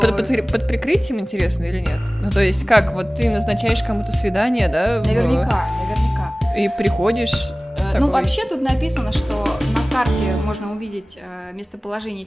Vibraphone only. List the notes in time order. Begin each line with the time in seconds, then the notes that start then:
Already playing: D5
0.49 C5
2.72 E5
2.79 D5
3.25 F5
4.62 E5
5.33 G5
5.52 A5
6.43 F5
7.15 D5
7.80 D5
8.26 C5
10.08 A4